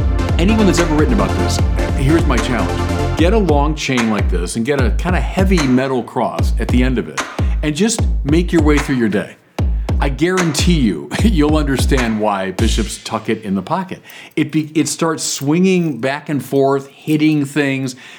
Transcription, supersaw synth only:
0.00 0.16 C4 medium
0.00 0.16 D4 medium
0.00 0.16 F4 medium
0.00 0.16 A4 medium
0.00 0.16 D5 medium
0.19 0.26 C4 medium
0.19 0.26 D4 medium
0.19 0.26 F4 medium
0.19 0.26 A4 medium
0.19 0.26 C5 medium
0.29 0.37 C4 loud
0.29 0.37 F4 medium
0.29 0.37 A4 medium
0.29 0.37 F5 loud
0.49 0.56 C4 medium
0.49 0.56 D4 medium
0.49 0.56 F4 medium
0.49 0.56 A4 medium
0.49 0.56 F5 medium
0.59 0.72 C4 medium
0.59 0.72 D4 medium
0.59 0.72 F4 medium
0.59 0.72 A4 medium
0.59 0.72 D5 loud
0.79 0.96 C4 medium
0.79 0.96 D4 medium
0.79 0.96 F4 medium
0.79 0.96 A4 medium
0.79 0.96 D5 loud
0.99 1.06 C4 medium
0.99 1.06 D4 medium
0.99 1.06 F4 medium
0.99 1.06 A4 medium
0.99 1.06 C5 loud
1.09 1.16 C4 medium
1.09 1.16 D4 medium
1.09 1.16 F4 medium
1.09 1.16 A4 medium
1.09 1.16 G5 medium
1.19 1.27 C4 medium
1.19 1.27 D4 medium
1.19 1.27 F4 medium
1.19 1.27 A4 medium
1.19 1.27 D5 medium
1.29 1.36 C4 medium
1.29 1.36 D4 medium
1.29 1.36 F4 medium
1.29 1.36 A4 medium
1.29 1.36 F5 loud
1.39 1.56 C4 medium
1.39 1.56 D4 medium
1.39 1.56 F4 medium
1.39 1.56 A4 medium
1.39 1.56 F5 medium
1.59 1.76 C4 medium
1.59 1.76 D4 medium
1.59 1.76 F4 medium
1.59 1.76 A4 medium
1.59 1.76 D5 medium
1.79 1.86 C4 medium
1.79 1.86 D4 medium
1.79 1.86 F4 medium
1.79 1.86 A4 medium
1.79 1.86 C5 loud
1.89 1.97 C4 loud
1.89 1.97 D4 medium
1.89 1.97 F4 medium
1.89 1.97 A4 medium
1.89 1.97 F5 loud
2.09 2.16 C4 medium
2.09 2.16 D4 medium
2.09 2.16 F4 medium
2.09 2.16 A4 medium
2.09 2.16 F5 medium
2.19 2.32 C4 medium
2.19 2.32 D4 medium
2.19 2.32 F4 medium
2.19 2.32 D5 loud
2.39 2.56 C4 medium
2.39 2.56 D4 medium
2.39 2.56 F4 medium
2.39 2.56 A4 medium
2.39 2.56 D5 loud
2.59 2.66 C4 medium
2.59 2.66 D4 medium
2.59 2.66 F4 medium
2.59 2.66 A4 medium
2.59 2.66 C5 medium
2.69 2.76 C4 medium
2.69 2.76 D4 medium
2.69 2.76 F4 medium
2.69 2.76 A4 medium
2.69 2.76 G5 medium
2.79 2.87 C4 medium
2.79 2.87 D4 medium
2.79 2.87 F4 medium
2.79 2.87 A4 medium
2.79 2.87 D5 medium
2.89 2.96 C4 medium
2.89 2.96 D4 medium
2.89 2.96 F4 medium
2.89 2.96 A4 medium
2.89 2.96 F5 loud
2.99 3.16 C4 medium
2.99 3.16 D4 medium
2.99 3.16 F4 medium
2.99 3.16 A4 medium
2.99 3.16 F5 medium

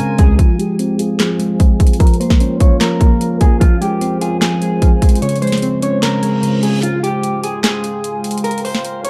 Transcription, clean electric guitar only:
0.00 0.15 A#4 medium
0.19 0.34 G#4 medium
0.39 0.54 F4 medium
0.59 0.97 G4 medium
0.99 1.15 G#4 medium
1.19 1.96 G#4 medium
2.00 2.15 A#4 medium
2.20 2.58 C5 medium
2.60 2.76 C#5 medium
2.80 3.37 A#4 medium
3.41 3.56 G#4 medium
3.61 3.76 F4 medium
3.82 4.19 G4 medium
4.21 4.37 G#4 medium
4.41 5.18 G#4 medium
5.22 5.37 C#5 medium
5.42 5.80 C5 medium
5.83 5.98 C#5 medium
6.03 6.60 A#4 medium
6.63 6.78 G#4 medium
6.83 6.98 F4 medium
7.03 7.41 G4 medium
7.44 7.59 G#4 medium
7.64 8.40 G#4 medium
8.44 8.59 A#4 medium
8.65 9.02 C5 medium
9.05 9.09 C#5 medium

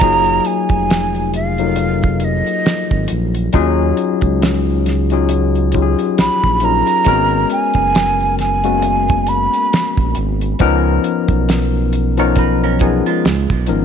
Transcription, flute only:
0.00 0.48 A#5 loud
0.47 1.34 G#5 medium
1.35 2.26 F5 medium
2.24 3.11 D#5 medium
6.20 6.66 B5 loud
6.64 7.51 A#5 loud
7.52 8.36 G#5 loud
8.40 9.30 G#5 medium
9.29 10.16 B5 medium

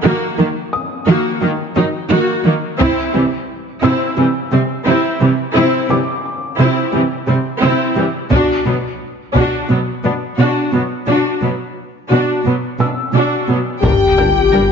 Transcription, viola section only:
0.04 0.36 A#3 medium
0.04 0.36 F#4 medium
0.39 0.47 D#3 soft
0.39 0.47 A#3 soft
1.08 1.40 A#3 medium
1.08 1.40 F#4 medium
1.42 1.50 D#3 soft
1.42 1.50 A#3 soft
1.77 1.85 F#3 soft
1.77 1.85 D#4 medium
2.11 2.43 A#3 medium
2.11 2.43 F#4 medium
2.45 2.53 D#3 medium
2.45 2.54 A#3 medium
2.80 3.12 C4 medium
2.80 3.12 E4 medium
3.14 3.22 E3 soft
3.14 3.22 G3 soft
3.83 4.15 C4 medium
3.83 4.15 E4 medium
4.17 4.25 E3 medium
4.17 4.25 G3 medium
4.52 4.60 G3 soft
4.52 4.60 C4 soft
4.86 5.19 C4 medium
4.86 5.19 E4 medium
5.21 5.29 E3 medium
5.21 5.29 G3 soft
5.55 5.87 C4 medium
5.55 5.88 E4 medium
5.90 5.98 E3 soft
5.90 5.98 G3 soft
6.59 6.91 C4 soft
6.59 6.91 E4 medium
6.93 7.01 E3 medium
6.93 7.01 G3 soft
7.27 7.35 G3 soft
7.27 7.36 C4 soft
7.62 7.94 C4 medium
7.62 7.94 E4 medium
7.97 8.05 E3 soft
7.97 8.05 G3 soft
8.32 8.64 D4 medium
8.32 8.64 F#4 soft
8.67 8.75 F#3 soft
8.67 8.75 B3 soft
9.35 9.67 D4 soft
9.35 9.67 F#4 soft
9.71 9.79 F#3 soft
9.71 9.79 B3 soft
10.04 10.12 B3 soft
10.04 10.12 D4 soft
10.39 10.71 D4 soft
10.39 10.71 F#4 soft
10.73 10.81 F#3 soft
10.73 10.81 B3 soft
11.08 11.40 D4 soft
11.08 11.40 F#4 soft
11.43 11.51 F#3 soft
11.43 11.51 B3 soft
12.10 12.43 D4 soft
12.10 12.43 F#4 soft
12.46 12.54 F#3 soft
12.46 12.54 B3 soft
12.81 12.89 B3 soft
12.81 12.89 D4 soft
13.15 13.47 D4 soft
13.15 13.47 F#4 soft
13.49 13.57 F#3 soft
13.49 13.57 B3 soft
13.84 13.92 G3 soft
13.84 13.92 D4 soft
14.18 14.26 G3 soft
14.18 14.26 D4 soft
14.53 14.61 G3 soft
14.53 14.61 D4 soft

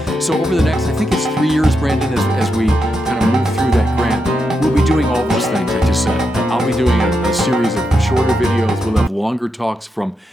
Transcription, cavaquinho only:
2.16 2.28 F4 medium
2.16 2.29 A#4 medium
2.16 2.29 D5 medium
2.16 2.28 G5 medium
2.29 2.41 A#4 soft
2.29 2.41 D5 soft
2.29 2.42 G5 medium
2.42 muted cavaquinho stroke soft
2.68 2.81 F4 medium
2.68 2.81 A#4 medium
2.68 2.82 D5 medium
2.68 2.82 G5 medium
2.83 2.94 A#4 soft
2.83 2.94 D5 soft
2.83 2.94 G5 soft
2.94 3.06 F4 medium
2.94 3.07 A#4 medium
2.94 3.07 D5 medium
2.94 3.05 G5 medium
3.06 3.20 A#4 medium
3.06 3.20 D5 medium
3.06 3.19 G5 medium
3.20 3.33 F4 medium
3.20 3.33 A#4 medium
3.20 3.34 D5 medium
3.20 3.33 G5 medium
3.34 3.45 A#4 soft
3.34 3.45 D5 soft
3.34 3.45 G5 soft
3.46 muted cavaquinho stroke soft
3.58 3.85 A#4 medium
3.58 3.85 D5 medium
3.58 3.84 G5 medium
3.86 3.96 A#4 soft
3.86 3.98 D5 soft
3.86 3.98 G5 medium
3.97 4.10 F4 medium
3.97 4.10 A#4 medium
3.97 4.09 D5 medium
3.97 4.08 G5 medium
4.09 4.24 A#4 soft
4.09 4.23 D5 soft
4.09 4.23 G5 medium
4.24 4.37 D#4 medium
4.24 4.37 A#4 medium
4.24 4.38 C5 medium
4.24 4.38 D#5 medium
4.39 4.50 A#4 soft
4.39 4.50 C5 soft
4.39 4.50 D#5 soft
4.50 muted cavaquinho stroke soft
4.76 4.89 D#4 medium
4.76 4.90 A#4 medium
4.76 4.90 C5 medium
4.76 4.90 D#5 medium
4.91 5.03 A#4 soft
4.91 5.03 C5 medium
4.91 5.03 D#5 soft
5.03 5.16 D#4 medium
5.03 5.15 A#4 medium
5.03 5.15 C5 medium
5.03 5.13 D#5 medium
5.15 5.29 A#4 medium
5.15 5.29 C5 medium
5.15 5.28 D#5 medium
5.29 5.42 D#4 medium
5.29 5.42 A4 medium
5.29 5.42 B4 medium
5.29 5.42 D#5 medium
5.43 5.54 A4 soft
5.43 5.54 B4 soft
5.43 5.54 D#5 medium
5.55 muted cavaquinho stroke soft
5.67 5.95 A4 medium
5.67 5.94 B4 medium
5.67 5.93 D#5 medium
5.96 6.07 A4 soft
5.96 6.08 B4 soft
5.96 6.08 D#5 soft
6.08 6.20 D#4 medium
6.08 6.20 A4 medium
6.08 6.19 B4 medium
6.08 6.18 D#5 medium
6.19 6.34 A4 soft
6.19 6.33 B4 soft
6.19 6.32 D#5 medium
6.35 6.47 A4 medium
6.35 6.47 D5 medium
6.35 6.48 F5 medium
6.35 6.47 A#5 medium
6.49 6.60 D5 soft
6.49 6.60 F5 soft
6.49 6.60 A#5 medium
6.61 muted cavaquinho stroke soft
6.87 6.99 A4 medium
6.87 7.00 D5 medium
6.87 7.00 F5 medium
6.87 7.00 A#5 medium
7.01 7.11 D5 soft
7.01 7.12 F5 soft
7.01 7.13 A#5 medium
7.12 7.25 A4 medium
7.12 7.25 D5 medium
7.12 7.24 F5 medium
7.12 7.22 A#5 medium
7.24 7.38 D5 medium
7.24 7.38 F5 medium
7.24 7.37 A#5 medium
7.39 7.51 A4 medium
7.39 7.52 D5 medium
7.39 7.52 F5 medium
7.39 7.51 A#5 medium
7.52 7.64 D5 soft
7.52 7.64 F5 soft
7.52 7.64 A#5 medium
7.64 muted cavaquinho stroke soft
7.76 8.04 D5 medium
7.76 8.03 F5 medium
7.76 8.03 A#5 medium
8.05 8.16 D5 soft
8.05 8.17 F5 medium
8.05 8.17 A#5 soft
8.16 8.29 A4 medium
8.16 8.30 D5 medium
8.16 8.29 F5 medium
8.16 8.27 A#5 medium
8.29 8.43 D5 soft
8.29 8.43 F5 soft
8.29 8.42 A#5 medium
8.43 8.56 F4 medium
8.43 8.57 A#4 medium
8.43 8.57 D5 medium
8.43 8.56 G5 medium
8.58 8.69 A#4 soft
8.58 8.69 D5 soft
8.58 8.70 G5 medium
8.70 muted cavaquinho stroke soft
8.96 9.07 F4 medium
8.96 9.07 A#4 medium
8.96 9.07 D5 medium
8.96 9.07 G5 medium

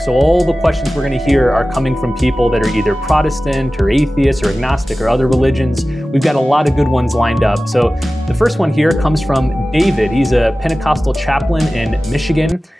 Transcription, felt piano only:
0.00 1.24 E3 medium
0.00 1.25 E4 medium
0.00 1.26 F#4 medium
0.00 1.27 G4 medium
0.00 1.28 D5 loud
1.25 4.82 E3 medium
1.25 4.83 E4 medium
1.25 4.84 F#4 medium
1.31 4.85 G4 medium
1.31 4.86 B4 medium
1.31 4.87 C#5 medium
5.28 8.85 D3 medium
5.28 8.86 D4 medium
5.33 8.88 F#3 medium
5.33 8.87 E4 medium
5.38 8.89 C#5 medium
8.86 12.43 G3 medium
8.86 12.44 D4 medium
8.91 12.45 F#3 medium
8.91 12.46 A4 medium
8.96 12.48 B4 medium
11.15 11.39 D5 medium
11.41 11.59 E5 medium
11.60 11.84 F#5 medium
11.86 12.45 G5 medium
12.45 12.52 E3 medium
12.45 12.52 E4 medium

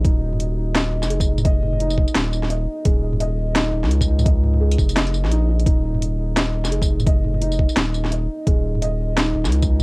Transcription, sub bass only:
0.05 1.04 D#1 loud
1.03 2.07 F1 medium
2.15 2.67 D#1 loud
2.85 3.72 D#1 medium
3.73 3.84 D#1 medium
3.83 4.77 C#2 medium
4.78 5.15 F1 loud
5.14 5.25 F#1 loud
5.24 5.65 A#1 medium
5.66 6.66 D#1 medium
6.64 7.68 F1 medium
7.76 8.28 D#1 loud
8.47 9.34 D#1 loud
9.35 9.46 D#1 medium
9.45 9.83 C#2 medium

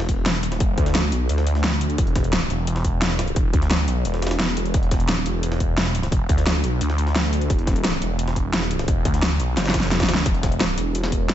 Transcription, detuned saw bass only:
0.09 0.59 E1 loud
0.60 0.76 E1 loud
0.78 1.11 D2 loud
1.12 1.28 B1 loud
1.29 1.97 D2 loud
1.98 2.49 E1 loud
2.50 2.83 E1 loud
2.85 3.35 E1 loud
3.36 3.52 E1 loud
3.54 3.87 D2 loud
3.88 4.04 B1 loud
4.05 4.56 E1 loud
4.57 4.73 E1 medium
4.74 5.25 E1 medium
5.26 5.59 E1 loud
5.60 6.11 E1 loud
6.12 6.28 E1 loud
6.29 6.62 D2 loud
6.64 6.80 B1 medium
6.81 7.49 D2 loud
7.50 8.00 E1 loud
8.02 8.35 E1 loud
8.36 8.87 E1 loud
8.88 9.04 E1 loud
9.05 9.38 D2 loud
9.40 9.56 B1 loud
9.57 9.90 F#1 loud
9.91 10.07 E1 loud
10.09 10.25 D2 loud
10.26 10.76 E1 loud
10.78 11.11 E1 loud
11.12 11.34 E1 medium

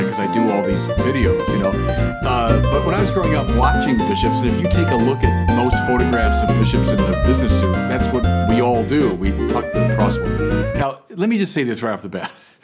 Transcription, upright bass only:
0.71 0.96 A#2 medium
0.97 1.21 G2 medium
1.22 1.35 F2 medium
1.37 muted upright bass stroke soft
1.48 1.60 C2 medium
1.60 muted upright bass stroke soft
1.71 1.96 B1 medium
1.97 2.10 A1 medium
2.12 muted upright bass stroke soft
2.22 2.46 G1 medium
2.47 2.71 B1 loud
2.72 2.96 C2 medium
2.96 3.21 A1 medium
3.21 3.46 A#1 medium
3.47 3.71 C2 medium
3.72 3.96 D2 medium
3.96 4.21 F#2 medium
4.22 4.46 A2 medium
4.47 4.72 F#2 medium
4.72 4.96 G2 medium
4.97 5.21 A#2 medium
5.23 5.47 F2 medium
5.47 5.71 G2 medium
5.72 5.86 G#2 medium
5.87 muted upright bass stroke soft
5.97 6.21 D#2 medium
6.22 6.46 C#2 medium
6.47 6.71 B1 loud
6.72 6.96 A#1 medium
6.97 7.22 C2 medium
7.22 7.47 D#2 medium
7.48 7.73 F2 loud
7.74 7.98 G2 medium
7.98 8.23 D#2 medium
8.23 8.48 F2 medium
8.48 8.72 A2 medium
8.73 9.13 G1 medium
9.23 9.64 D2 medium
9.74 10.14 B1 medium
10.24 10.45 G#1 medium
10.49 10.71 A1 medium
10.74 10.82 A#1 medium

